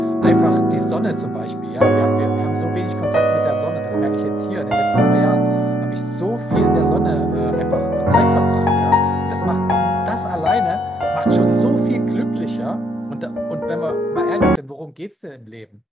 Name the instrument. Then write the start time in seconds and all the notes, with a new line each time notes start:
grand piano
Already playing: A#2 E3 G#3 C#4 E4 F#4 C#5 G#5
0.21 A2 E3 G3 B3 C#4
0.26 F#4
1.80 G#2 G#3 B3 F#4 C#5
3.03 D5
3.14 B4 D#5
3.91 G#3 D#4
4.71 F5
4.94 B2 F#3 A3
4.98 D4 A4 D5
6.51 E2 D3 G#3
6.56 F#4
7.32 G#4
7.53 B4
7.72 C#5
7.92 D5
8.07 F#2 C#3
8.13 A#3 F#4 F5 A#5
8.67 G#5
8.92 A#5
9.42 F#3 F#4
9.70 F5 G#5
10.46 F#5
11.01 D5 F5
11.26 A#2 F3 G#3 D4
13.36 D5
13.62 A#4
13.88 G#4
14.15 F4
14.40 D#2 D#3 F#3 C#4 F#4 C#5